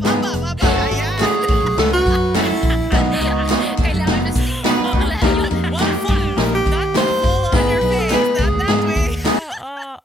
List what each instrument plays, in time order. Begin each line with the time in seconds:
Already playing: fingered electric bass G#2, horn section G#3 D#4 B4
0.04 grand piano G#3 B3 D#4 B4, clean electric guitar B3 D#4 G#4, snare, clap, closed hi-hat, tambourine, high conga
0.19 high conga
0.33 fingered electric bass F1, closed hi-hat, tambourine
0.49 high conga
0.62 fingered electric bass F#1, horn section F#3 C#4 A4, grand piano A3 C#4 F#4, kick, snare, crash, tambourine, muted conga
0.90 fingered electric bass G#1, grand piano A3 C#4 F#4, ride, tambourine, muted conga
1.06 horn section B3 G#4 B4
1.18 grand piano A3 C#4 F#4, clean electric guitar A3 C#4 F#4, horn section A3 F#4 C#5, tenor saxophone G#4, snare, clap, ride, tambourine, high conga
1.48 fingered electric bass A1, horn section A3 F#4 C#5, kick, snare, ride, tambourine, low conga
1.63 fingered electric bass B1, low conga
1.76 fingered electric bass C#2, horn section F#3 C#4 B4, grand piano A3 C#4 F#4, tenor saxophone A4, snare, ride, tambourine, muted conga
1.93 tenor saxophone F#4
2.06 fingered electric bass F#2, kick, ride, tambourine, muted conga
2.34 horn section F#3 C#4 A4, clean electric guitar A3 C#4 F#4, grand piano A3 C#4 F#4, tenor saxophone E4, snare, clap, ride, tambourine, high conga
2.50 high conga
2.63 fingered electric bass A#1, kick, ride, tambourine
2.91 fingered electric bass B1, grand piano B3 D#4 F#4, tenor saxophone D#4, kick, snare, ride, tambourine, muted conga
3.20 fingered electric bass C#2, horn section D#3 B3 F#4, grand piano B3 D#4 F#4, ride, tambourine, muted conga
3.48 clean electric guitar B3 D#4 F#4, grand piano B3 D#4 F#4, snare, clap, ride, tambourine, high conga
3.77 fingered electric bass D#2, horn section F#3 D#4 A4, kick, snare, ride, tambourine, low conga
3.93 fingered electric bass F#2, low conga
4.05 fingered electric bass F#1, grand piano B3 D#4 F#4, snare, ride, tambourine, muted conga
4.36 fingered electric bass B2, kick, ride, tambourine, muted conga
4.63 horn section F#3 D#4 B4, grand piano B3 D#4 F#4, clean electric guitar B3 D#4 F#4, snare, clap, ride, tambourine, high conga
4.79 high conga
4.93 fingered electric bass D2, clean electric guitar B3 D#4 F#4, kick, ride, tambourine
5.21 fingered electric bass D#2, grand piano A#3 D#4 G4, kick, snare, ride, tambourine, muted conga
5.50 fingered electric bass F2, grand piano A#3 D#4 G4, ride, tambourine, muted conga
5.79 clean electric guitar A#3 D#4 G4, grand piano A#3 D#4 G4, tenor saxophone G4, snare, clap, ride, tambourine, high conga
6.08 fingered electric bass G2, kick, snare, ride, tambourine, low conga
6.24 low conga
6.37 fingered electric bass A#1, grand piano A#3 D#4 G4, tenor saxophone A#4, snare, ride, tambourine, muted conga
6.55 tenor saxophone G4
6.66 fingered electric bass D#3, kick, ride, tambourine, muted conga
6.94 grand piano A#3 D#4 G4, clean electric guitar A#3 D#4 G4, tenor saxophone C5, snare, clap, ride, tambourine, high conga
7.10 high conga
7.23 fingered electric bass G1, kick, ride, tambourine
7.52 fingered electric bass G#1, grand piano B3 D#4 G#4, tenor saxophone B4, kick, snare, ride, muted conga
7.81 fingered electric bass B1, grand piano B3 D#4 G#4, ride, tambourine, muted conga
7.99 tenor saxophone A4
8.09 clean electric guitar B3 D#4 G#4, grand piano B3 D#4 G#4, tenor saxophone B4, snare, clap, ride, tambourine, high conga
8.38 fingered electric bass C#2, kick, snare, ride, tambourine, low conga
8.43 tenor saxophone G#4
8.52 fingered electric bass D#2, low conga
8.67 fingered electric bass G#2, grand piano B3 D#4 G#4, snare, ride, tambourine, muted conga
8.96 fingered electric bass D#2, kick, ride, tambourine, muted conga
9.24 clean electric guitar B3 D#4 G#4, grand piano B3 D#4 G#4, snare, clap, ride, tambourine, high conga